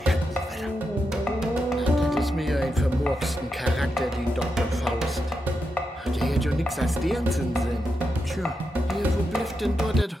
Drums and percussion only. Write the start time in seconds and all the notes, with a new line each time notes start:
0.06 bombo low, cowbell, djembe slap, high conga, low conga, djembe bass
0.21 bombo rim, djembe slap, djembe tone, high conga
0.36 bombo rim, cowbell
0.51 bombo rim
0.67 djembe tone
0.81 cowbell, djembe slap, high conga
0.97 bombo low, djembe slap, low conga, djembe bass
1.12 cowbell, djembe slap, djembe tone, high conga
1.27 bombo rim, djembe tone
1.42 djembe slap, high conga
1.56 cowbell, djembe slap, djembe tone
1.72 bombo rim, djembe slap, high conga
1.86 bombo rim, bombo low, cowbell, djembe tone, djembe bass, low conga
2.02 djembe slap, high conga, djembe tone
2.17 bombo rim, djembe slap, djembe tone
2.32 djembe slap, high conga
2.47 djembe tone, high conga
2.62 bombo rim, cowbell, high conga
2.77 bombo rim, bombo low, djembe tone, djembe bass, low conga
2.92 cowbell, djembe tone, high conga
3.06 bombo rim
3.22 djembe slap, high conga
3.36 bombo rim, cowbell, djembe slap, djembe tone
3.52 bombo rim, djembe slap
3.66 bombo low, cowbell, djembe slap, high conga, djembe bass, low conga
3.81 bombo rim, djembe slap, djembe tone, high conga
3.97 bombo rim, cowbell, djembe slap
4.12 bombo rim, djembe slap
4.27 djembe tone
4.41 bombo rim, cowbell, djembe slap, high conga
4.57 bombo low, djembe slap, djembe bass, low conga
4.72 cowbell, high conga, djembe tone
4.87 bombo rim, djembe slap
5.01 djembe slap, high conga
5.17 cowbell, djembe tone
5.32 bombo rim, djembe slap, high conga
5.47 bombo low, cowbell, high conga, low conga, djembe bass
5.61 bombo rim, djembe slap, djembe tone, high conga
5.77 bombo rim, cowbell
5.92 bombo rim
6.06 djembe tone
6.21 bombo rim, cowbell, djembe slap, high conga, djembe tone
6.36 bombo low, djembe slap, djembe tone, low conga, djembe bass
6.51 cowbell, djembe tone, high conga
6.66 bombo rim
6.81 djembe slap, djembe tone, high conga
6.96 cowbell, djembe tone
7.11 bombo rim, djembe slap, high conga, djembe tone
7.26 bombo low, cowbell, high conga, djembe tone, low conga, djembe bass
7.41 bombo rim, high conga, djembe tone
7.55 bombo rim, cowbell, djembe tone
7.71 bombo rim, djembe tone
7.85 djembe tone
8.00 bombo rim, cowbell, djembe slap, djembe tone, high conga
8.16 bombo low, djembe slap, low conga, djembe bass
8.30 cowbell, high conga, djembe tone
8.45 bombo rim
8.60 djembe slap, high conga
8.75 cowbell, djembe tone
8.90 bombo rim, djembe slap, high conga
9.05 bombo low, cowbell, djembe tone, low conga, djembe bass
9.20 djembe slap, djembe tone, high conga
9.35 bombo rim, cowbell, djembe slap, high conga
9.50 djembe slap
9.65 djembe tone
9.79 bombo rim, cowbell, djembe slap, high conga
9.94 bombo rim, bombo low, high conga, djembe tone, djembe bass, low conga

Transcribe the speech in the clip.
hat mi wetter. Na, dat is mir ja ein vermurksten Charakter, den Dr. Faust. Der hat ja nix als deren Sinn. Tja, Ja, wo blifft denn dort dat